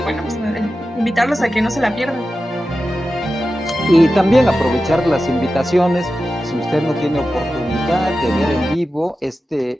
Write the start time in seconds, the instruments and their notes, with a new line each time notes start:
Already playing: cello section D#2
0.06 viola section A#3 D#4, violin section A4 G5
0.25 viola section A#3 D#4, violin section G4 G5
0.43 cello section F2, violin section F4
0.62 viola section A#3 D4, violin section F5
0.81 viola section A#3 D4, violin section F5
1.00 cello section F2, violin section G5
1.18 viola section A3 F4, violin section F5
1.38 viola section A3 F4, violin section F5 A#5
1.56 double bass section A#1, cello section A#2, viola section F3 F4, violin section A#3 D5
1.76 violin section D4 G5
1.95 violin section F4 F5
2.13 violin section A#4 G5
2.31 violin section F4 F5
2.51 violin section D4 D5
2.69 double bass section C2, cello section C3, violin section C4 D#5 F5
2.88 violin section D#4 D#5
3.06 violin section F4 F5
3.24 cello section D2, double bass section D2, violin section A#3 D5 G5
3.43 violin section D4 F5
3.60 violin section F4 C6
3.78 double bass section D#2, cello section D#2, viola section G3 D#4, violin section G4 C5
3.98 violin section A5
4.06 violin section A4
4.15 violin section G5
4.32 double bass section E1, cello section E2, viola section G3 C#4, violin section A#4 E5 A5
4.53 violin section A#5
4.60 viola section E4
4.72 violin section G5
4.89 double bass section F1, cello section F2, viola section F3 F4, violin section A#4 D5 F5
5.45 viola section F3 F4, violin section A4 C5 G5
5.65 violin section F5
5.84 violin section A#5
6.02 double bass section A#1, cello section A#2, viola section D3 F4, violin section D5
6.21 viola section F3 D4, violin section A#4 F5 G5
6.41 viola section D3 F4, violin section D5 F5
6.58 viola section F3 D4, violin section A#4 F5 G5
6.77 viola section D3 F4, violin section D5 F5
6.96 viola section F3 D4, violin section A#4 D5 F5
7.14 double bass section C2, cello section C3, viola section D#3 F4, violin section C5 D#5 F5
7.33 viola section F3 D#4, violin section A4 D#5 F5
7.51 viola section D#3 F4, violin section C5 D#5 F5
7.68 double bass section D2, cello section D2, viola section D3 F4, violin section D5 G5
7.87 viola section F3 D4, violin section A#4 F5
8.05 viola section D3 F4, violin section D5 A#5
8.23 double bass section D#2, cello section D#2, viola section G3 C4, violin section D#4 C5
8.41 viola section D#4, violin section G4 D#5 A5
8.45 viola section D#3
8.60 viola section G3 C4, violin section D#4 C5 G5